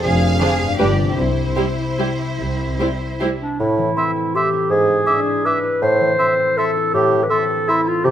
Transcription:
0.00 0.71 F2 soft
0.00 0.74 C4 soft
0.00 0.68 D4 soft
0.00 0.76 F4 soft
0.00 0.78 G#4 soft
0.00 0.39 G#4 soft
0.00 0.78 C5 soft
0.04 0.34 F1 soft
0.04 0.79 F5 medium
0.40 0.49 D3 soft
0.40 0.49 D4 soft
0.40 0.78 G#4 soft
0.40 0.48 G#4 soft
0.40 0.49 C5 soft
0.60 1.09 G2 soft
0.65 1.11 B3 soft
0.69 1.13 D4 soft
0.74 1.11 G4 soft
0.78 1.11 G1 soft
0.78 0.87 G3 soft
0.78 0.88 D4 soft
0.78 0.86 G4 soft
0.78 1.16 G4 soft
0.78 0.86 B4 soft
0.78 1.16 D5 soft
0.98 3.52 C3 soft
1.03 3.95 C4 soft
1.08 4.15 E4 soft
1.12 3.59 G4 soft
1.16 1.49 C2 soft
1.16 3.41 E4 soft
1.16 3.16 C5 soft
1.56 1.65 G3 soft
1.56 1.65 E4 soft
1.56 1.64 G4 soft
1.56 1.64 C5 soft
1.99 2.07 G3 soft
1.99 2.07 E4 soft
1.99 2.07 G4 soft
1.99 2.07 C5 soft
2.38 2.72 C2 soft
2.79 2.87 G3 soft
2.79 2.88 E4 soft
2.79 2.88 G4 soft
2.79 2.88 C5 soft
3.20 3.30 G3 soft
3.20 3.30 E4 soft
3.20 3.28 G4 soft
3.20 3.28 C5 soft
3.40 3.61 D4 soft
3.60 4.72 A2 soft
3.60 3.90 A2 soft
3.60 4.36 E4 medium
3.78 4.72 E3 soft
3.96 4.72 C4 soft
3.96 4.11 E5 soft
3.96 4.04 C6 soft
4.16 4.52 E4 soft
4.35 4.72 G4 medium
4.35 4.72 A4 soft
4.35 4.49 E5 soft
4.35 4.41 C6 soft
4.53 5.25 E4 soft
4.70 5.83 G#2 soft
4.70 5.01 G#2 medium
4.70 5.47 G#4 medium
4.88 5.83 G#3 soft
5.06 5.84 D4 soft
5.06 5.21 E5 soft
5.06 5.13 D6 soft
5.26 5.62 E4 soft
5.45 5.83 B4 soft
5.45 5.84 B4 medium
5.45 5.59 E5 soft
5.45 5.52 D6 soft
5.63 6.38 E4 soft
5.82 6.12 A2 soft
5.82 6.93 A2 soft
5.82 6.59 C5 medium
6.00 7.11 E3 soft
6.18 7.29 C4 soft
6.18 6.33 E5 soft
6.18 6.26 C6 soft
6.39 6.76 E4 soft
6.57 6.93 A4 medium
6.57 7.67 A4 soft
6.57 6.71 E5 soft
6.57 6.65 C6 soft
6.77 7.49 E4 soft
6.94 8.06 A2 soft
6.94 7.24 A2 soft
6.94 7.25 G4 medium
7.12 8.06 E3 soft
7.23 7.32 B4 soft
7.30 8.11 C4 soft
7.30 7.70 A4 medium
7.30 7.44 E5 soft
7.30 7.37 C6 soft
7.50 7.86 E4 soft
7.68 7.89 E4 medium
7.68 8.06 A4 soft
7.68 7.81 E5 soft
7.68 7.75 C6 soft
7.87 8.11 E4 soft
7.87 8.06 F4 medium
8.04 8.11 C3 soft
8.04 8.11 G4 medium

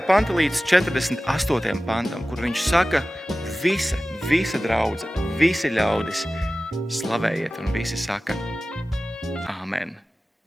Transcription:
0.00 0.19 C5 medium
0.17 0.55 A#1 medium
0.17 0.55 C#4 medium
0.17 0.56 F4 medium
0.17 0.56 A#4 medium
0.17 0.82 A#4 medium
0.17 kick medium
0.17 closed hi-hat medium
0.49 closed hi-hat medium
0.64 muted fingered electric bass stroke soft
0.79 1.04 A#1 medium
0.79 0.99 A#2 medium
0.79 0.99 F3 medium
0.79 1.00 A#3 medium
0.79 1.36 C#4 medium
0.79 1.00 C#4 medium
0.79 1.37 F4 medium
0.79 1.37 A#4 medium
0.79 1.71 C#5 medium
0.79 snare loud
0.79 closed hi-hat medium
0.79 tambourine loud
1.12 closed hi-hat medium
1.27 1.63 A#1 medium
1.43 kick medium
1.43 closed hi-hat medium
1.72 1.97 F2 medium
1.72 2.30 C#4 medium
1.72 2.30 F4 medium
1.72 2.30 A#4 medium
1.72 closed hi-hat medium
2.04 2.24 A#2 medium
2.04 2.24 F3 medium
2.04 2.24 A#3 medium
2.04 2.25 C#4 medium
2.04 snare loud
2.04 closed hi-hat medium
2.04 tambourine medium
2.21 2.45 C#2 medium
2.36 2.52 A#2 soft
2.36 2.53 F3 medium
2.36 2.52 A#3 medium
2.36 2.51 C#4 medium
2.36 closed hi-hat soft
2.47 3.00 D#5 medium
2.52 2.67 F3 soft
2.52 2.67 A#3 soft
2.52 2.67 C#4 soft
2.66 3.03 D#2 medium
2.66 2.86 D#3 medium
2.66 2.87 A#3 medium
2.66 3.04 D#4 medium
2.66 2.87 D#4 medium
2.66 3.05 F#4 soft
2.66 2.87 F#4 medium
2.66 3.05 A#4 medium
2.66 kick loud
2.66 closed hi-hat medium
2.98 3.69 C#5 medium
2.98 closed hi-hat soft
3.15 muted fingered electric bass stroke soft
3.28 3.53 D#2 medium
3.28 3.49 D#3 medium
3.28 3.49 A#3 medium
3.28 3.86 D#4 medium
3.28 3.49 D#4 medium
3.28 3.86 F#4 medium
3.28 3.49 F#4 medium
3.28 3.86 C#5 medium
3.28 snare loud
3.28 closed hi-hat medium
3.28 tambourine loud
3.61 closed hi-hat medium
3.70 4.10 C#5 medium
3.75 4.12 D#2 medium
3.91 kick medium
3.91 closed hi-hat medium
4.10 4.22 C5 medium
4.22 4.47 A#1 medium
4.22 4.79 D#4 medium
4.22 4.80 F#4 medium
4.22 4.80 A#4 medium
4.22 4.91 C5 medium
4.22 closed hi-hat medium
4.54 4.73 D#3 medium
4.54 4.74 A#3 medium
4.54 4.74 D#4 medium
4.54 4.74 F#4 medium
4.54 snare loud
4.54 closed hi-hat medium
4.54 tambourine loud
4.70 4.94 D#2 medium
4.85 closed hi-hat medium
4.91 5.15 A#4 medium
5.01 5.15 A#3 soft
5.01 5.17 D#4 soft
5.01 5.16 F#4 soft
5.16 5.53 E2 medium
5.16 5.36 E3 medium
5.16 5.36 A#3 medium
5.16 5.54 C#4 medium
5.16 5.36 C#4 medium
5.16 5.54 G4 medium
5.16 5.36 G4 medium
5.16 5.55 A#4 medium
5.16 5.80 C#5 medium
5.16 kick loud
5.16 closed hi-hat medium
5.48 closed hi-hat medium
5.63 muted fingered electric bass stroke soft
5.78 6.03 E2 loud
5.78 5.98 E3 medium
5.78 5.98 A#3 medium
5.78 6.35 C#4 medium
5.78 5.99 C#4 medium
5.78 6.35 G4 soft
5.78 5.99 G4 medium
5.78 6.36 A#4 medium
5.78 6.68 E5 medium
5.78 snare loud
5.78 closed hi-hat medium
5.78 tambourine loud
6.11 closed hi-hat medium
6.25 6.61 E2 medium
6.42 kick medium
6.42 closed hi-hat medium
6.71 6.96 A#2 medium
6.71 7.29 C#4 medium
6.71 7.29 G4 medium
6.71 7.29 A#4 medium
6.71 closed hi-hat medium
7.03 7.23 E3 medium
7.03 7.23 A#3 medium
7.03 7.24 C#4 medium
7.03 7.24 G4 medium
7.03 snare loud
7.03 closed hi-hat medium
7.03 tambourine loud
7.19 7.44 E3 medium
7.36 closed hi-hat medium
7.51 7.66 A#3 soft
7.51 7.67 C#4 soft
7.51 7.66 G4 medium
7.65 8.03 A#1 medium
7.65 7.85 A#2 medium
7.65 7.86 F3 medium
7.65 7.86 A#3 loud
7.65 8.04 C#4 medium
7.65 7.86 C#4 medium
7.65 8.04 F4 medium
7.65 8.04 A#4 medium
7.65 kick medium
7.65 closed hi-hat medium
7.98 closed hi-hat soft
8.14 muted fingered electric bass stroke soft
8.28 8.53 A#1 medium
8.28 8.48 A#2 medium
8.28 8.49 F3 medium
8.28 8.49 A#3 medium
8.28 8.86 C#4 medium
8.28 8.49 C#4 medium
8.28 8.86 F4 medium
8.28 8.72 A#4 medium
8.28 8.86 C5 medium
8.28 snare loud
8.28 closed hi-hat medium
8.28 tambourine loud
8.61 closed hi-hat medium
8.73 9.12 A#1 medium
8.73 8.78 C5 medium
8.92 9.35 C#5 medium
8.92 kick medium
8.92 closed hi-hat medium
9.22 9.46 F2 medium
9.22 9.46 C#4 medium
9.22 9.46 F4 medium
9.22 9.46 G#4 medium
9.22 closed hi-hat medium
9.36 9.46 F5 medium
9.40 snare soft

